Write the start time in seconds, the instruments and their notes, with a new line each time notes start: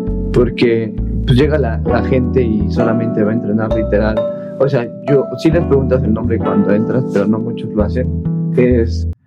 Already playing: tine electric piano F#3 A3 B3 C#4 D4 F#4 A4, kalimba D5
0.07 fingered electric bass F#1
0.98 fingered electric bass A1
1.43 fingered electric bass D#2
1.85 fingered electric bass E2, tine electric piano E3 F#3 B3 D4
1.91 tine electric piano G3 F#4
2.60 fingered electric bass E2
2.76 tine electric piano E3 G3 B3 D4, kalimba E5
2.82 tine electric piano F#4
3.70 fingered electric bass B1, kalimba D5
4.17 kalimba D5
5.08 kalimba E5
5.49 fingered electric bass E2, tine electric piano E3 G3 B3 D4
5.54 tine electric piano F4
5.61 tine electric piano F#4
6.24 fingered electric bass F#2
6.40 tine electric piano E3 G3 B3 D4
6.45 tine electric piano A4
7.80 fingered electric bass E2
8.25 fingered electric bass E3
8.71 fingered electric bass E2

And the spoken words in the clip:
porque pues llega la, la gente y solamente va a entrenar literal. O sea, yo sí les preguntas el nombre cuando entras, pero no muchos lo hacen. Es